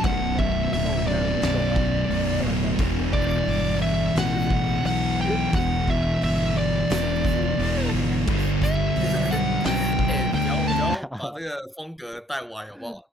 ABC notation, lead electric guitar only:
X:1
M:4/4
L:1/8
Q:1/4=88
K:Edor
V:1 name="Lead electric guitar"
f e e d4 z | z d2 e f2 f g | f e e d4 z | z e2 f g2 g a |]